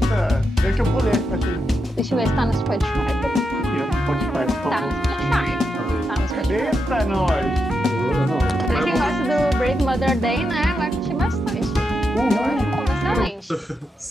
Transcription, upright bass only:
0.02 0.29 G#1 medium
0.30 0.43 G#1 medium
0.57 0.86 F1 loud
0.86 1.12 A1 loud
1.29 1.55 A1 medium
1.56 1.69 F1 medium
1.69 2.22 A1 medium
2.25 2.52 F1 loud
2.53 2.67 A1 medium
2.80 2.94 A#1 medium
2.95 3.22 A#1 medium
3.22 3.49 D#2 medium
3.50 muted upright bass stroke soft
3.63 3.77 G#2 medium
3.93 4.19 C#2 medium
4.21 4.34 A#1 medium
4.35 muted upright bass stroke soft
4.49 4.75 F2 medium
4.91 5.04 F2 medium
5.19 5.32 C#2 medium
5.47 5.73 A#1 medium
5.88 6.02 D#2 medium
6.03 muted upright bass stroke soft
6.16 6.30 A#1 medium
6.31 muted upright bass stroke soft
6.44 6.58 A#1 medium
6.59 muted upright bass stroke soft
6.73 6.99 A#1 medium
7.00 muted upright bass stroke soft
7.14 7.27 D2 medium
7.28 7.41 D#2 medium
7.42 7.69 D#2 medium
7.70 7.97 G#2 medium
7.98 muted upright bass stroke soft
8.12 8.26 C3 medium
8.40 8.67 F#2 medium
8.68 8.81 D#2 medium
8.81 muted upright bass stroke soft
8.96 9.23 A#1 medium
9.38 9.51 A#1 medium
9.66 9.79 F#2 medium
9.94 10.21 D#2 medium
10.36 10.50 G#2 medium
10.51 muted upright bass stroke soft
10.63 10.77 D#2 medium
10.79 muted upright bass stroke soft
10.92 11.06 D#2 medium
11.06 muted upright bass stroke soft
11.20 11.47 D#2 medium
11.49 muted upright bass stroke soft
11.62 11.75 B1 medium
11.75 11.89 A#1 loud
11.90 12.17 A#1 medium
12.18 12.45 D#2 medium
12.46 muted upright bass stroke soft
12.60 12.73 G#2 medium
12.87 13.14 C#2 medium
13.16 13.27 A#1 medium

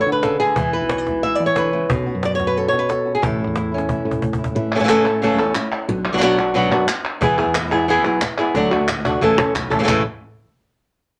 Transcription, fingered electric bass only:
0.07 0.51 D3 medium
0.56 0.78 E2 medium
0.81 1.32 B1 medium
1.40 1.84 E3 medium
1.90 2.11 B1 loud
2.15 2.66 F#2 medium
2.73 3.17 B2 medium
3.22 3.44 A1 loud
3.47 3.99 E2 medium
4.05 4.49 A2 medium
4.55 4.77 A2 loud
4.80 5.38 A2 medium
5.38 5.53 E2 medium
5.88 6.10 B1 loud
6.14 6.72 B1 medium
6.72 6.87 F#2 medium
7.21 7.43 E2 loud
7.46 8.04 E2 loud
8.04 8.19 B1 loud
8.54 8.77 D2 loud
8.80 9.17 D2 medium
9.21 9.38 A1 loud
9.38 9.53 E2 medium
9.55 9.70 B1 medium
9.71 9.87 A1 medium
9.88 10.04 A1 loud

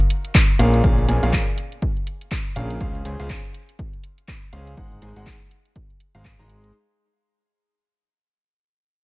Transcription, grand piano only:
0.59 0.81 A#2 medium
0.59 0.81 C#4 medium
0.59 0.81 G#4 medium
0.59 0.81 A#4 medium
0.59 0.81 F5 medium
0.84 1.06 A#2 medium
0.84 1.06 C#4 medium
0.84 1.06 G#4 medium
0.84 1.06 A#4 medium
0.84 1.06 F5 medium
1.08 1.19 A#2 medium
1.08 1.19 C#4 medium
1.08 1.19 G#4 medium
1.08 1.19 A#4 medium
1.08 1.19 G#5 medium
1.23 1.41 A#2 medium
1.23 1.41 C#4 medium
1.23 1.41 G#4 medium
1.23 1.41 A#4 medium
1.23 1.41 F5 medium
2.56 2.78 C#3 medium
2.56 2.78 C#4 medium
2.56 2.78 G#4 medium
2.56 2.78 A#4 medium
2.56 2.78 F5 loud
2.81 3.03 C#3 medium
2.81 3.03 C#4 medium
2.81 3.03 G#4 medium
2.81 3.03 C5 medium
2.81 3.03 F5 medium
3.05 3.16 C#3 medium
3.05 3.16 C#4 medium
3.05 3.16 G#4 medium
3.05 3.16 C5 medium
3.05 3.16 G#5 medium
3.20 3.38 C#3 medium
3.20 3.38 C#4 medium
3.20 3.38 G#4 medium
3.20 3.38 C5 medium
3.20 3.38 F5 medium
4.53 4.75 C#4 medium
4.53 4.75 G#4 medium
4.53 4.75 C5 medium
4.53 4.75 F5 medium
4.77 5.00 G#3 medium
4.77 5.00 D#4 medium
4.77 5.00 G#4 medium
4.77 5.00 C5 medium
4.77 5.00 F#5 medium
5.02 5.13 G#3 medium
5.02 5.13 D#4 medium
5.02 5.13 G#4 medium
5.02 5.13 C5 medium
5.02 5.13 G#5 medium
5.16 5.35 G#3 medium
5.16 5.35 D#4 medium
5.16 5.35 G#4 medium
5.16 5.35 C5 medium
5.16 5.35 F#5 medium
6.15 6.33 G#3 medium
6.15 6.33 D#4 medium
6.15 6.33 G#4 medium
6.15 6.33 C5 medium
6.15 6.33 F5 medium
6.39 6.72 G#3 medium
6.39 6.72 D#4 medium
6.39 6.72 G#4 medium
6.39 6.72 C5 medium
6.39 6.72 A#5 loud

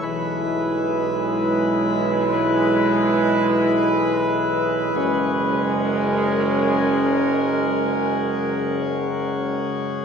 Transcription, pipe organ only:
0.03 4.92 E3 medium
0.03 4.94 G#3 loud
0.03 4.92 E4 loud
0.03 4.96 B4 loud
4.96 10.05 C#3 medium
4.96 10.05 G#3 medium
4.96 10.05 F#4 medium
4.96 10.05 G#4 medium

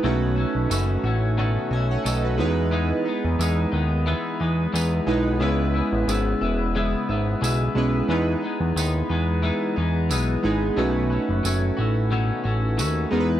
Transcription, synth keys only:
0.03 1.18 A3 medium
0.03 1.18 C#4 medium
0.03 1.19 D#4 medium
0.03 1.19 F#4 medium
0.03 1.19 B4 medium
1.73 1.90 D#5 medium
1.73 1.90 G#5 medium
1.91 2.05 C#5 medium
1.91 2.05 F#5 medium
2.05 2.23 A4 medium
2.05 2.23 D#5 medium
2.24 2.56 F#4 medium
2.24 2.39 B4 medium
2.38 3.53 G#3 medium
2.38 3.53 B3 medium
2.38 3.53 D#4 medium
2.38 3.53 E4 medium
2.38 3.54 B4 loud
5.07 5.36 G#3 medium
5.07 5.36 B3 medium
5.07 5.36 D#4 medium
5.07 5.37 E4 medium
5.07 5.37 B4 medium
5.40 6.55 G#3 medium
5.40 6.55 B3 medium
5.40 6.55 C#4 medium
5.40 6.56 E4 medium
5.40 6.56 B4 medium
7.75 8.04 G#3 medium
7.75 8.05 B3 medium
7.75 8.05 C#4 medium
7.75 8.05 E4 medium
7.75 8.06 B4 loud
8.08 9.23 G#3 medium
8.08 9.23 B3 medium
8.08 9.24 D#4 medium
8.08 9.24 E4 medium
8.08 9.24 B4 loud
10.43 10.72 G#3 medium
10.43 10.73 B3 medium
10.43 10.73 D#4 medium
10.43 10.73 E4 medium
10.43 10.73 G#4 loud
10.76 11.91 A3 medium
10.76 11.91 C#4 medium
10.76 11.92 D#4 medium
10.76 11.92 F#4 medium
10.76 11.92 B4 loud
13.11 13.40 G#3 loud
13.11 13.40 B3 medium
13.11 13.40 D#4 medium
13.11 13.40 E4 medium
13.11 13.20 A#4 medium
13.20 13.40 B4 loud

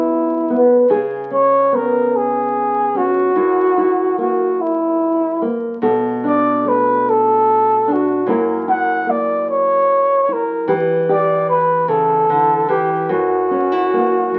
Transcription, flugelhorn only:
0.00 0.62 E4 medium
1.33 1.77 C#5 medium
1.75 2.18 A#4 medium
2.16 2.99 G#4 medium
2.97 4.18 F#4 medium
4.19 4.62 F#4 medium
4.61 5.52 E4 medium
6.27 6.70 D5 medium
6.68 7.11 B4 medium
7.09 7.94 A4 medium
7.93 8.30 F#4 medium
8.69 9.12 F#5 medium
9.10 9.49 D5 medium
9.50 10.34 C#5 medium
10.33 10.71 A#4 medium
11.11 11.48 D5 medium
11.49 11.90 B4 medium
11.89 12.69 A4 medium
12.69 13.12 G4 medium
13.10 14.39 F#4 medium

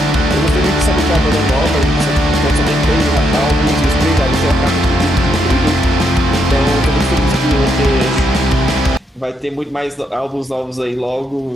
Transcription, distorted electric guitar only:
0.00 0.13 D3 medium
0.00 0.14 A3 medium
0.00 0.14 D4 medium
0.00 0.15 F#4 medium
0.13 0.66 D3 loud
0.13 0.65 A3 loud
0.13 0.64 D4 loud
0.13 0.63 F#4 loud
0.64 1.14 D3 medium
0.64 1.15 A3 medium
0.64 1.16 D4 medium
0.64 1.16 F#4 medium
1.14 1.47 D3 medium
1.14 1.48 A3 loud
1.14 1.49 D4 medium
1.14 1.50 F#4 loud
1.48 2.01 D3 medium
1.48 2.01 A3 loud
1.48 2.00 D4 loud
1.48 1.99 F#4 loud
1.99 2.48 D3 medium
1.99 2.50 A3 medium
1.99 2.49 D4 medium
1.99 2.48 F#4 medium
2.50 2.82 D3 medium
2.50 2.84 A3 medium
2.50 2.83 D4 medium
2.50 2.83 F#4 medium
2.83 3.32 D3 medium
2.83 3.35 A3 medium
2.83 3.33 D4 loud
2.83 3.32 F#4 loud
3.34 3.82 D3 medium
3.34 3.84 A3 medium
3.34 3.83 D4 medium
3.34 3.83 F#4 medium
3.83 4.16 D3 medium
3.83 4.17 A3 medium
3.83 4.17 D4 medium
3.83 4.17 F#4 medium
4.17 4.69 F3 medium
4.17 4.68 A3 loud
4.17 4.67 C4 loud
4.17 4.66 F4 medium
4.67 5.15 F3 medium
4.67 5.16 A3 medium
4.67 5.17 C4 medium
4.67 5.16 F4 medium
5.16 5.49 F3 medium
5.16 5.49 A3 medium
5.16 5.51 C4 medium
5.16 5.50 F4 medium
5.50 5.99 F3 medium
5.50 6.00 A3 medium
5.50 6.00 C4 loud
5.50 5.98 F4 loud
6.00 6.48 F3 medium
6.00 6.49 A3 medium
6.00 6.51 C4 medium
6.00 6.49 F4 medium
6.49 6.83 F3 medium
6.49 6.83 A3 medium
6.49 6.84 C4 medium
6.49 6.84 F4 loud
6.83 7.36 C3 medium
6.83 7.35 E3 medium
6.83 7.35 G3 loud
6.83 7.34 C4 loud
6.83 7.33 E4 loud
7.34 7.83 C3 medium
7.34 7.84 E3 medium
7.34 7.84 G3 medium
7.34 7.84 C4 medium
7.34 7.83 E4 medium
7.84 8.17 C3 medium
7.84 8.17 E3 medium
7.84 8.18 G3 medium
7.84 8.18 C4 medium
7.84 8.19 E4 medium
8.18 8.67 C3 medium
8.18 8.68 E3 medium
8.18 8.68 G3 loud
8.18 8.67 C4 loud
8.18 8.67 E4 loud
8.68 8.97 C3 medium
8.68 8.97 E3 medium
8.68 8.97 G3 medium
8.68 8.97 C4 medium
8.68 8.97 E4 loud

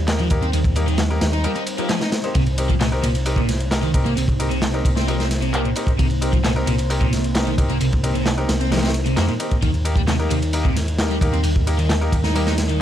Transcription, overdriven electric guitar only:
0.20 0.27 F3 medium
0.42 0.49 C4 medium
0.54 0.58 D#3 medium
0.88 0.98 D#3 medium
1.33 1.43 D#4 medium
1.44 1.52 G3 medium
1.56 1.63 D#4 loud
1.79 1.89 F3 loud
1.90 2.01 F3 medium
2.02 2.09 D#4 loud
2.35 2.43 C3 medium
2.69 2.74 F3 medium
2.81 2.88 A#2 medium
3.03 3.11 A#2 medium
3.37 3.48 A#2 medium
3.83 3.90 D#3 medium
4.06 4.13 A#3 medium
4.17 4.21 C3 medium
4.51 4.62 C3 medium
4.96 5.07 C4 medium
5.08 5.15 F3 medium
5.19 5.27 C4 loud
5.42 5.53 C3 medium
5.53 5.61 A#3 loud
5.65 5.69 A#2 medium
5.99 6.06 C3 medium
6.33 6.38 F3 medium
6.44 6.52 A#2 medium
6.67 6.75 A#2 medium
7.01 7.12 A#2 medium
7.47 7.54 D#3 medium
7.70 7.77 A#3 medium
7.81 7.85 C3 medium
8.15 8.26 C3 medium
8.61 8.71 C4 medium
8.72 8.79 F3 medium
8.83 8.90 C4 loud
9.06 9.17 C3 medium
9.17 9.24 A#3 loud
9.29 9.33 A#2 medium
9.62 9.70 D#3 medium
9.97 10.01 G3 medium
10.07 10.15 C3 medium
10.31 10.38 C3 medium
10.65 10.76 C3 medium
11.10 11.18 G3 medium
11.33 11.40 C4 medium
11.44 11.49 D#3 medium
11.78 11.89 D#3 medium
12.24 12.34 D#4 medium
12.35 12.43 G3 medium
12.47 12.54 D#4 loud
12.69 12.80 D#3 medium

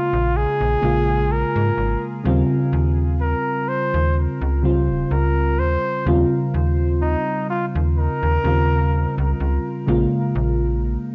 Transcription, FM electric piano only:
0.00 0.77 C#3 medium
0.00 0.77 G#3 medium
0.00 0.78 A#3 medium
0.00 0.78 F4 medium
0.81 2.20 C#3 medium
0.81 2.20 G#3 medium
0.81 2.21 A#3 medium
0.81 2.21 F4 medium
2.24 4.58 C#3 medium
2.24 4.58 G3 medium
2.24 4.59 C4 medium
2.24 4.59 F4 medium
4.62 6.01 C#3 medium
4.62 6.01 G3 medium
4.62 6.02 C4 medium
4.62 6.02 F4 medium
6.06 8.39 C#3 medium
6.06 8.39 G3 medium
6.06 8.40 C4 medium
6.06 8.40 F4 medium
8.44 9.82 C#3 medium
8.44 9.82 G3 medium
8.44 9.83 C4 medium
8.44 9.83 F4 medium
9.86 11.15 C#3 medium
9.86 11.15 G#3 medium
9.86 11.15 A#3 medium
9.86 11.15 F4 medium

